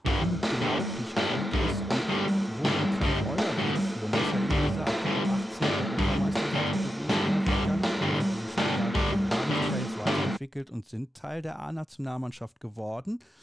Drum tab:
HH |o-o-o-o-|o-o-o-o-|o-o-o-o-|o-o-o-o-|
SD |--o---o-|--o---o-|--o---o-|--o---o-|
BD |o-------|o-------|o-------|o-------|

HH |o-o-o-o-|o-o-o-o-|o-o-o-o-|
SD |--o---o-|--o---o-|--o---o-|
BD |o-------|o-------|o-------|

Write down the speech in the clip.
unglaublich gut ist. Und wohin kann euer Weg führen? Du hast ja eben gesagt, U18 Europameister seid ihr gewesen in der Vergangenheit. Also diese Spieler haben sich ja jetzt weiterentwickelt und sind Teil der A-Nationalmannschaft geworden.